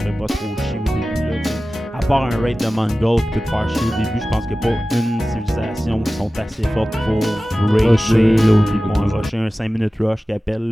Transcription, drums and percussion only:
0.00 closed hi-hat medium
0.28 snare loud
0.28 closed hi-hat medium
0.28 tambourine loud
0.58 closed hi-hat medium
0.86 kick medium
0.86 closed hi-hat medium
1.16 closed hi-hat medium
1.44 snare loud
1.44 closed hi-hat medium
1.44 tambourine loud
1.73 closed hi-hat medium
2.02 kick loud
2.02 closed hi-hat medium
2.31 closed hi-hat medium
2.59 snare loud
2.59 closed hi-hat medium
2.59 tambourine loud
2.89 closed hi-hat medium
3.18 kick medium
3.18 closed hi-hat medium
3.46 closed hi-hat medium
3.75 snare loud
3.75 closed hi-hat medium
3.75 tambourine loud
4.04 closed hi-hat medium
4.33 kick loud
4.33 closed hi-hat medium
4.62 closed hi-hat medium
4.90 snare loud
4.90 closed hi-hat medium
4.90 tambourine loud
5.20 closed hi-hat medium
5.48 kick medium
5.48 closed hi-hat medium
5.77 closed hi-hat medium
6.06 snare loud
6.06 closed hi-hat medium
6.06 tambourine loud
6.35 closed hi-hat medium
6.51 snare soft
6.63 kick loud
6.63 closed hi-hat medium
6.92 closed hi-hat medium
7.21 snare loud
7.21 closed hi-hat medium
7.21 tambourine loud
7.50 closed hi-hat medium
7.79 kick medium
7.79 closed hi-hat medium
8.09 closed hi-hat medium
8.37 snare loud
8.37 closed hi-hat medium
8.37 tambourine loud
8.66 closed hi-hat medium
8.95 kick loud
8.95 closed hi-hat medium
9.24 closed hi-hat medium

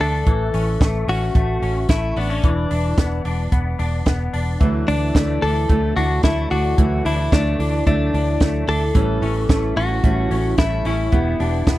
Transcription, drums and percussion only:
0.00 open hi-hat medium
0.26 kick medium
0.26 closed hi-hat medium
0.54 open hi-hat medium
0.81 kick loud
0.81 snare loud
0.81 closed hi-hat medium
1.08 open hi-hat medium
1.35 kick loud
1.35 closed hi-hat medium
1.63 open hi-hat medium
1.89 kick loud
1.89 snare medium
1.89 closed hi-hat medium
2.16 open hi-hat medium
2.44 kick medium
2.44 closed hi-hat medium
2.71 open hi-hat medium
2.98 kick loud
2.98 snare loud
2.98 closed hi-hat medium
3.25 open hi-hat medium
3.52 kick medium
3.52 closed hi-hat medium
3.79 open hi-hat medium
4.06 kick medium
4.06 snare loud
4.06 closed hi-hat medium
4.34 open hi-hat medium
4.61 kick loud
4.61 closed hi-hat medium
4.88 open hi-hat medium
5.15 kick loud
5.15 snare loud
5.15 closed hi-hat medium
5.42 open hi-hat medium
5.69 kick medium
5.69 closed hi-hat medium
5.97 open hi-hat soft
6.23 kick medium
6.23 snare loud
6.23 closed hi-hat medium
6.51 open hi-hat medium
6.78 kick loud
6.78 closed hi-hat medium
7.06 open hi-hat medium
7.32 kick loud
7.32 snare loud
7.32 closed hi-hat medium
7.60 open hi-hat medium
7.87 kick medium
7.87 closed hi-hat medium
8.14 open hi-hat medium
8.40 kick medium
8.40 snare medium
8.40 closed hi-hat medium
8.68 open hi-hat medium
8.95 kick loud
8.95 closed hi-hat medium
9.22 open hi-hat medium
9.49 kick loud
9.49 snare loud
9.49 closed hi-hat medium
9.77 open hi-hat medium
10.04 kick loud
10.04 closed hi-hat medium
10.31 open hi-hat medium
10.58 kick loud
10.58 snare loud
10.58 closed hi-hat medium
10.85 open hi-hat medium
11.12 kick loud
11.12 closed hi-hat medium
11.40 open hi-hat medium
11.67 kick loud
11.67 snare loud
11.67 closed hi-hat medium

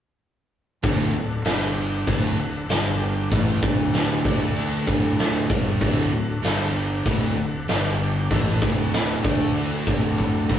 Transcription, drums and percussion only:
0.84 kick loud
0.84 crash medium
1.00 snare soft
1.45 snare loud
1.45 crash medium
2.07 kick loud
2.07 crash medium
2.69 snare loud
2.69 crash medium
3.32 kick loud
3.32 crash medium
3.63 kick loud
3.94 snare loud
3.94 crash medium
4.25 kick loud
4.56 crash medium
4.87 kick loud
5.19 snare loud
5.19 crash medium
5.50 kick loud
5.81 kick loud
5.81 crash medium
6.44 snare loud
6.44 crash medium
7.06 kick loud
7.06 crash medium
7.68 snare loud
7.68 crash medium
8.31 kick loud
8.31 crash medium
8.48 snare soft
8.62 kick loud
8.93 snare loud
8.93 crash medium
9.24 kick loud
9.56 crash medium
9.87 kick loud
10.18 kick medium
10.50 kick medium

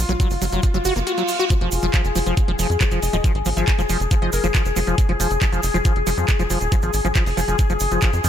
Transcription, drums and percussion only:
0.09 closed hi-hat soft
0.09 shaker soft
0.20 kick loud
0.20 closed hi-hat loud
0.20 shaker soft
0.30 open hi-hat medium
0.30 shaker soft
0.42 open hi-hat loud
0.42 shaker medium
0.52 closed hi-hat soft
0.52 shaker soft
0.63 kick loud
0.63 closed hi-hat medium
0.63 shaker soft
0.74 closed hi-hat soft
0.74 shaker soft
0.85 open hi-hat loud
0.85 shaker medium
0.96 closed hi-hat soft
0.96 shaker soft
1.07 closed hi-hat loud
1.07 shaker soft
1.18 closed hi-hat soft
1.18 shaker soft
1.28 open hi-hat loud
1.28 shaker medium
1.39 closed hi-hat soft
1.39 shaker soft
1.50 kick loud
1.50 closed hi-hat loud
1.50 shaker medium
1.61 closed hi-hat soft
1.72 open hi-hat loud
1.72 shaker medium
1.82 closed hi-hat soft
1.82 shaker soft
1.94 kick loud
1.94 clap loud
1.94 closed hi-hat medium
1.94 shaker soft
2.05 closed hi-hat soft
2.05 shaker soft
2.15 open hi-hat loud
2.15 shaker medium
2.26 closed hi-hat soft
2.26 shaker soft
2.37 kick loud
2.37 closed hi-hat medium
2.37 shaker soft
2.48 closed hi-hat soft
2.59 open hi-hat loud
2.59 shaker medium
2.70 closed hi-hat soft
2.70 shaker soft
2.81 kick loud
2.81 clap loud
2.81 closed hi-hat loud
2.81 shaker medium
2.91 closed hi-hat soft
2.91 shaker soft
3.02 open hi-hat loud
3.02 shaker loud
3.13 closed hi-hat soft
3.13 shaker soft
3.24 kick loud
3.24 closed hi-hat medium
3.24 shaker medium
3.35 closed hi-hat soft
3.45 open hi-hat loud
3.45 shaker loud
3.57 closed hi-hat soft
3.57 shaker soft
3.68 kick loud
3.68 clap loud
3.68 closed hi-hat medium
3.68 shaker medium
3.79 closed hi-hat soft
3.79 shaker soft
3.89 open hi-hat loud
3.89 shaker loud
4.00 closed hi-hat soft
4.00 shaker soft
4.11 kick loud
4.11 closed hi-hat medium
4.11 shaker medium
4.22 closed hi-hat soft
4.33 open hi-hat loud
4.33 shaker medium
4.44 closed hi-hat soft
4.44 shaker soft
4.55 kick loud
4.55 clap loud
4.55 closed hi-hat medium
4.55 shaker medium
4.66 closed hi-hat soft
4.66 shaker soft
4.76 open hi-hat loud
4.76 shaker medium
4.87 closed hi-hat soft
4.87 shaker soft
4.98 kick loud
4.98 closed hi-hat medium
4.98 shaker medium
5.09 closed hi-hat soft
5.20 open hi-hat loud
5.20 shaker loud
5.31 closed hi-hat soft
5.31 shaker soft
5.42 kick loud
5.42 clap loud
5.42 closed hi-hat medium
5.42 shaker medium
5.52 closed hi-hat soft
5.52 shaker soft
5.63 open hi-hat loud
5.63 shaker medium
5.74 closed hi-hat soft
5.74 shaker soft
5.85 kick loud
5.85 closed hi-hat medium
5.85 shaker medium
5.96 closed hi-hat soft
6.07 open hi-hat loud
6.07 shaker loud
6.18 closed hi-hat soft
6.18 shaker soft
6.28 kick loud
6.28 clap loud
6.28 closed hi-hat medium
6.28 shaker medium
6.39 closed hi-hat soft
6.39 shaker soft
6.50 open hi-hat loud
6.50 shaker medium
6.61 closed hi-hat soft
6.61 shaker soft
6.72 kick loud
6.72 closed hi-hat medium
6.72 shaker medium
6.82 closed hi-hat soft
6.82 shaker soft
6.93 open hi-hat loud
6.93 shaker medium
7.05 closed hi-hat soft
7.05 shaker soft
7.15 kick loud
7.15 clap loud
7.15 closed hi-hat medium
7.15 shaker medium
7.26 open hi-hat medium
7.26 shaker soft
7.37 open hi-hat loud
7.37 shaker medium
7.48 closed hi-hat soft
7.48 shaker soft
7.59 kick loud
7.59 closed hi-hat medium
7.59 shaker medium
7.70 closed hi-hat soft
7.70 shaker soft
7.80 open hi-hat loud
7.80 shaker loud
7.91 closed hi-hat soft
7.91 shaker soft
8.02 kick loud
8.02 clap loud
8.02 closed hi-hat medium
8.02 shaker medium
8.13 closed hi-hat soft
8.13 shaker soft
8.24 open hi-hat loud
8.24 shaker medium

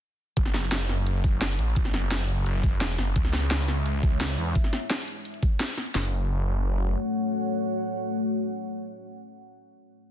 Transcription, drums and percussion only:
0.37 kick loud
0.37 closed hi-hat loud
0.46 snare soft
0.54 snare soft
0.54 snare medium
0.54 closed hi-hat medium
0.72 snare loud
0.72 closed hi-hat loud
0.89 snare soft
0.89 closed hi-hat medium
1.07 closed hi-hat loud
1.24 kick loud
1.24 closed hi-hat medium
1.41 snare loud
1.41 closed hi-hat loud
1.59 closed hi-hat medium
1.76 kick loud
1.76 closed hi-hat loud
1.85 snare soft
1.94 snare medium
1.94 closed hi-hat medium
2.11 snare loud
2.11 closed hi-hat loud
2.29 closed hi-hat medium
2.46 closed hi-hat medium
2.64 kick loud
2.64 closed hi-hat medium
2.81 snare loud
2.81 closed hi-hat medium
2.98 snare soft
2.98 closed hi-hat medium
3.16 kick loud
3.16 closed hi-hat medium
3.25 snare soft
3.33 snare soft
3.33 snare medium
3.33 closed hi-hat medium
3.51 snare loud
3.51 closed hi-hat medium
3.68 snare soft
3.68 closed hi-hat medium
3.86 closed hi-hat medium
4.03 kick loud
4.03 closed hi-hat medium
4.21 snare loud
4.21 closed hi-hat medium
4.38 closed hi-hat medium
4.55 kick loud
4.55 closed hi-hat medium
4.64 snare soft
4.73 snare medium
4.73 closed hi-hat medium
4.90 snare loud
4.90 closed hi-hat medium
5.08 closed hi-hat medium
5.25 closed hi-hat medium
5.34 closed hi-hat soft
5.43 kick loud
5.43 closed hi-hat medium
5.60 snare loud
5.60 closed hi-hat medium
5.78 snare soft
5.78 closed hi-hat medium
5.86 closed hi-hat soft
5.95 snare loud
5.95 open hi-hat loud

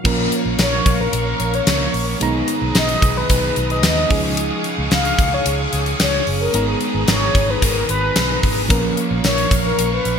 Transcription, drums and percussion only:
0.05 kick loud
0.05 crash medium
0.32 closed hi-hat medium
0.59 snare loud
0.59 closed hi-hat medium
0.59 tambourine medium
0.86 kick loud
0.86 closed hi-hat medium
1.13 closed hi-hat loud
1.40 closed hi-hat medium
1.54 closed hi-hat soft
1.67 snare loud
1.67 closed hi-hat loud
1.67 tambourine medium
1.94 open hi-hat medium
2.21 closed hi-hat loud
2.48 closed hi-hat medium
2.75 snare loud
2.75 closed hi-hat medium
2.75 tambourine medium
2.89 closed hi-hat medium
3.02 kick loud
3.02 closed hi-hat medium
3.30 kick medium
3.30 closed hi-hat loud
3.56 closed hi-hat medium
3.70 closed hi-hat soft
3.83 snare loud
3.83 closed hi-hat medium
3.83 tambourine medium
4.10 kick loud
4.10 open hi-hat medium
4.37 closed hi-hat loud
4.64 closed hi-hat medium
4.91 snare loud
4.91 closed hi-hat medium
4.91 tambourine medium
5.05 closed hi-hat medium
5.19 kick loud
5.19 closed hi-hat medium
5.46 closed hi-hat loud
5.73 closed hi-hat medium
5.86 closed hi-hat soft
6.00 snare loud
6.00 closed hi-hat medium
6.00 tambourine medium
6.27 open hi-hat medium
6.54 closed hi-hat loud
6.81 closed hi-hat medium
7.08 snare loud
7.08 closed hi-hat medium
7.08 tambourine medium
7.35 kick loud
7.35 closed hi-hat medium
7.62 kick medium
7.62 closed hi-hat loud
7.89 closed hi-hat medium
8.16 snare loud
8.16 closed hi-hat loud
8.16 tambourine medium
8.43 kick medium
8.43 open hi-hat medium
8.70 kick loud
8.70 closed hi-hat loud
8.97 closed hi-hat medium
9.24 snare loud
9.24 closed hi-hat medium
9.24 tambourine medium
9.38 closed hi-hat medium
9.51 kick loud
9.51 closed hi-hat medium
9.79 closed hi-hat loud
10.05 closed hi-hat medium

